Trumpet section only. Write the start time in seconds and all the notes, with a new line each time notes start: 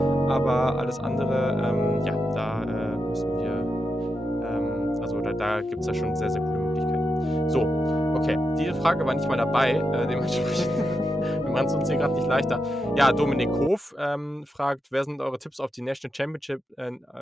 Already playing: D#5
1.02 E5
2.55 D#5
4.16 F5
5.81 F#5
8.68 F5
10.05 D#5
11.43 E5
12.85 D5